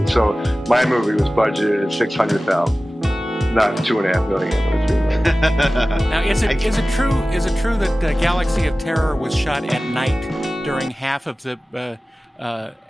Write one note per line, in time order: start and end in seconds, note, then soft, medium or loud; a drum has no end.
0.00 0.04 E3 medium
0.00 0.07 B3 medium
0.00 0.10 C#4 medium
0.00 0.44 E4 medium
0.00 0.13 G#4 medium
0.04 0.26 C#2 medium
0.04 1.13 E3 medium
0.04 1.14 B3 medium
0.04 kick loud
0.04 closed hi-hat medium
0.10 1.16 C#4 medium
0.10 1.18 G#4 medium
0.45 kick medium
0.45 closed hi-hat medium
0.66 closed hi-hat soft
0.81 snare loud
0.81 closed hi-hat medium
0.81 darbuka tek medium
1.03 closed hi-hat soft
1.18 1.49 E3 medium
1.18 1.50 B3 medium
1.18 1.50 C#4 medium
1.18 kick medium
1.18 closed hi-hat medium
1.18 darbuka dum medium
1.23 1.51 G#4 medium
1.56 closed hi-hat medium
1.93 closed hi-hat medium
2.15 snare soft
2.29 snare loud
2.29 closed hi-hat medium
2.29 darbuka tek medium
2.51 closed hi-hat soft
2.67 kick medium
2.67 closed hi-hat medium
3.01 4.09 E3 medium
3.01 4.11 A3 medium
3.01 4.57 F#4 loud
3.01 kick loud
3.01 closed hi-hat medium
3.07 4.12 C4 medium
3.07 4.14 A4 loud
3.41 kick medium
3.41 closed hi-hat medium
3.62 closed hi-hat soft
3.77 snare loud
3.77 closed hi-hat medium
3.77 darbuka tek medium
4.14 4.45 E3 medium
4.14 4.46 A3 medium
4.14 4.46 C4 medium
4.14 kick medium
4.14 closed hi-hat medium
4.18 4.47 A4 medium
4.37 snare soft
4.51 5.23 A1 medium
4.51 4.72 E4 medium
4.51 closed hi-hat medium
4.72 5.25 D#4 medium
4.88 kick loud
4.88 closed hi-hat medium
5.25 5.59 A1 medium
5.25 6.02 E4 medium
5.25 kick medium
5.25 closed hi-hat medium
5.25 darbuka tek medium
5.46 closed hi-hat soft
5.62 7.45 E1 medium
5.62 snare loud
5.62 closed hi-hat medium
5.96 7.05 E3 medium
5.96 7.07 A3 medium
5.96 kick loud
5.96 closed hi-hat medium
6.00 7.08 C4 medium
6.00 6.76 F#4 loud
6.05 7.10 A4 loud
6.37 kick medium
6.37 closed hi-hat medium
6.59 closed hi-hat soft
6.73 8.55 E4 medium
6.73 snare loud
6.73 closed hi-hat medium
6.73 darbuka tek medium
6.96 closed hi-hat soft
7.09 7.41 E3 medium
7.09 7.41 A3 medium
7.09 7.42 C4 medium
7.09 kick medium
7.09 closed hi-hat medium
7.09 darbuka dum medium
7.14 7.43 A4 medium
7.48 8.59 E1 loud
7.48 closed hi-hat medium
7.83 8.37 E3 medium
7.83 8.38 A3 medium
7.83 8.39 C4 medium
7.83 closed hi-hat medium
7.87 8.39 C5 medium
8.08 snare soft
8.22 snare loud
8.22 closed hi-hat medium
8.22 darbuka tek medium
8.42 8.91 E3 medium
8.42 8.92 A3 medium
8.42 8.93 C4 medium
8.42 closed hi-hat soft
8.47 8.94 C5 medium
8.59 8.78 E1 medium
8.59 kick medium
8.59 closed hi-hat medium
8.92 9.15 F#1 loud
8.92 10.01 E3 medium
8.92 10.03 A3 medium
8.92 kick loud
8.92 closed hi-hat medium
8.98 10.04 C#4 medium
8.98 10.06 F#4 medium
9.33 kick medium
9.33 closed hi-hat medium
9.55 closed hi-hat soft
9.69 10.43 F#4 medium
9.69 snare loud
9.69 closed hi-hat medium
9.69 darbuka tek medium
10.06 10.37 E3 medium
10.06 10.38 A3 medium
10.06 10.39 C#4 medium
10.06 kick medium
10.06 closed hi-hat medium
10.10 10.39 F#4 medium
10.30 snare soft
10.43 10.88 F#4 medium
10.43 closed hi-hat medium
10.81 closed hi-hat medium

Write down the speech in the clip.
So my movie was budgeted at six hundred thousand, not Yeah. two and a half million or three million. Now, is it is I- it true? Is it true that uh, Galaxy of Terror was shot at night during half of the uh, uh,